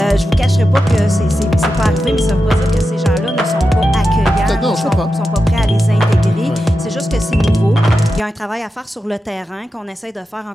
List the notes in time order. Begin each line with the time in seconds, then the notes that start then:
Already playing: E3 F#3 E4
0.10 G1, closed hi-hat
0.21 closed hi-hat
0.32 G1 E4, kick, claves
0.43 G2 E3, closed hi-hat, claves
0.76 E3, clap
0.87 E3, kick, closed hi-hat
0.90 kick, closed hi-hat
0.92 kick, closed hi-hat
0.95 closed hi-hat
0.98 closed hi-hat
1.09 F#3
1.20 D2 G3
1.31 E3, closed hi-hat
1.42 A#3, closed hi-hat
1.53 A3, kick
1.64 E3, clap
1.75 G1 D3, closed hi-hat
1.77 closed hi-hat
1.80 closed hi-hat
1.83 C2 B4, kick, closed hi-hat
1.86 closed hi-hat
1.96 E3, closed hi-hat
2.00 closed hi-hat
2.04 C2 E3 A4, closed hi-hat, claves
2.18 G1, closed hi-hat, claves
2.29 F#3, closed hi-hat
2.40 E3
2.51 kick, clap, claves
2.62 closed hi-hat
2.66 closed hi-hat
2.69 E4, closed hi-hat
2.73 B4, closed hi-hat
2.77 closed hi-hat
2.80 closed hi-hat
3.06 kick, closed hi-hat
3.17 E3 D5, closed hi-hat
3.28 E3, claves
3.39 E5, clap
3.50 F#3, closed hi-hat
3.61 C2 E3 F#5, closed hi-hat
3.72 kick, closed hi-hat
3.83 C2 G5, claves
3.94 G1 E4, closed hi-hat, claves
4.05 A5, closed hi-hat
4.26 G5, kick, clap
4.37 E3, closed hi-hat
4.48 E3, closed hi-hat
4.70 F#3
4.81 E3, closed hi-hat
4.92 kick, closed hi-hat
5.14 E4
5.25 closed hi-hat
5.36 A1, closed hi-hat
5.47 kick, closed hi-hat
5.58 A1 E3, claves
5.63 closed hi-hat
5.69 A2 E3, claves
5.80 closed hi-hat
5.91 F#3
6.02 E3, clap, claves
6.12 kick, closed hi-hat
6.23 closed hi-hat
6.34 E4
6.56 closed hi-hat
6.67 kick, closed hi-hat
6.78 E3
6.89 E3
7.00 closed hi-hat
7.11 A1 F#3, closed hi-hat
7.22 E3, closed hi-hat
7.33 A1, kick, claves
7.40 A2, kick, closed hi-hat, claves
7.48 kick
7.55 E4, closed hi-hat
7.77 clap, claves
7.84 kick, clap, claves
7.91 clap, claves
7.99 E3, closed hi-hat
8.02 closed hi-hat
8.06 E1, closed hi-hat
8.10 E3, closed hi-hat
8.12 closed hi-hat
8.15 closed hi-hat